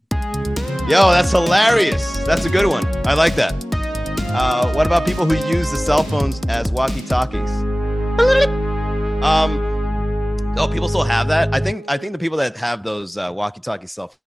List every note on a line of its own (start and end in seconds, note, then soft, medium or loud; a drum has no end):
0.11 0.19 C#2 loud
0.11 1.90 F3 medium
0.11 1.90 G#3 medium
0.11 1.90 C#4 medium
0.11 0.53 G#4 medium
0.11 kick loud
0.11 closed hi-hat medium
0.22 closed hi-hat soft
0.34 0.42 C#2 medium
0.34 closed hi-hat medium
0.45 0.53 C#2 medium
0.45 closed hi-hat medium
0.56 0.65 C#2 loud
0.56 0.91 C5 medium
0.56 snare loud
0.56 closed hi-hat medium
0.68 0.76 C#3 medium
0.68 closed hi-hat soft
0.79 0.87 C#2 loud
0.79 closed hi-hat medium
0.90 1.03 A#4 medium
0.90 closed hi-hat medium
1.01 1.46 C#5 loud
1.01 kick medium
1.01 closed hi-hat medium
1.13 1.21 C#2 loud
1.13 closed hi-hat medium
1.24 1.32 C#2 medium
1.24 kick loud
1.24 closed hi-hat medium
1.36 closed hi-hat medium
1.46 1.55 C#2 loud
1.46 1.88 D#5 loud
1.46 snare loud
1.46 closed hi-hat medium
1.58 closed hi-hat soft
1.69 1.77 C#2 loud
1.69 closed hi-hat medium
1.81 closed hi-hat medium
1.92 2.00 F#1 loud
1.92 3.70 F#3 medium
1.92 3.70 A#3 medium
1.92 3.70 C#4 medium
1.92 2.13 C#5 loud
1.92 kick loud
1.92 closed hi-hat medium
2.03 closed hi-hat soft
2.14 2.22 F#1 medium
2.14 3.46 C#5 loud
2.14 closed hi-hat medium
2.26 2.34 F#1 loud
2.26 closed hi-hat medium
2.37 2.45 F#1 loud
2.37 snare loud
2.37 closed hi-hat medium
2.48 2.56 F#2 medium
2.48 closed hi-hat soft
2.59 2.68 F#1 medium
2.59 closed hi-hat medium
2.71 closed hi-hat medium
2.82 kick medium
2.82 closed hi-hat medium
2.93 3.01 F#1 medium
2.93 closed hi-hat medium
3.04 3.13 F#1 medium
3.04 kick loud
3.04 closed hi-hat medium
3.16 closed hi-hat medium
3.27 3.35 F#1 loud
3.27 snare loud
3.27 closed hi-hat medium
3.38 closed hi-hat soft
3.49 3.58 F#1 loud
3.49 closed hi-hat medium
3.61 closed hi-hat medium
3.72 3.80 G#1 loud
3.72 7.29 D#3 medium
3.72 7.29 G#3 medium
3.72 7.29 C4 medium
3.72 4.19 D#5 loud
3.72 kick loud
3.72 closed hi-hat medium
3.83 closed hi-hat soft
3.95 4.03 G#1 loud
3.95 closed hi-hat medium
4.06 4.14 G#1 loud
4.06 closed hi-hat medium
4.17 4.25 G#1 loud
4.17 4.62 F5 loud
4.17 snare loud
4.17 closed hi-hat medium
4.29 4.37 G#2 medium
4.29 closed hi-hat soft
4.40 4.48 G#1 loud
4.40 closed hi-hat medium
4.51 closed hi-hat medium
4.62 5.26 D#5 loud
4.62 kick medium
4.62 closed hi-hat medium
4.74 4.82 G#1 loud
4.74 closed hi-hat medium
4.85 4.93 G#1 loud
4.85 kick loud
4.85 closed hi-hat medium
4.96 closed hi-hat medium
5.07 5.16 G#1 loud
5.07 snare loud
5.07 closed hi-hat medium
5.19 closed hi-hat soft
5.30 5.38 G#1 loud
5.30 5.94 C5 medium
5.30 closed hi-hat medium
5.41 closed hi-hat medium
5.53 5.61 G#1 loud
5.53 kick loud
5.53 closed hi-hat medium
5.64 closed hi-hat soft
5.75 5.83 G#1 loud
5.75 closed hi-hat medium
5.86 5.95 G#1 loud
5.86 closed hi-hat medium
5.98 6.06 G#1 loud
5.98 snare loud
5.98 closed hi-hat medium
6.09 6.17 G#2 medium
6.09 closed hi-hat soft
6.20 6.28 G#1 loud
6.20 kick medium
6.20 closed hi-hat medium
6.32 closed hi-hat medium
6.43 kick medium
6.43 closed hi-hat medium
6.54 6.62 G#1 medium
6.54 closed hi-hat medium
6.65 6.73 G#1 loud
6.65 kick loud
6.65 closed hi-hat medium
6.77 closed hi-hat medium
6.88 6.96 G#1 loud
6.88 snare loud
6.88 closed hi-hat medium
6.99 closed hi-hat soft
7.10 7.19 G#1 loud
7.10 kick medium
7.10 closed hi-hat medium
7.22 closed hi-hat medium
7.33 11.70 G#1 loud
7.33 11.70 D#3 medium
7.33 11.70 G#3 medium
7.33 11.70 C4 medium
7.33 11.70 G#4 medium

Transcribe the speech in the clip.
Yo, that's hilarious. That's a good one. I like that. Uh, what about people who use the cell phones as walkie talkies? Um, oh, people still have that. I think I think the people that have those uh, walkie talkie cell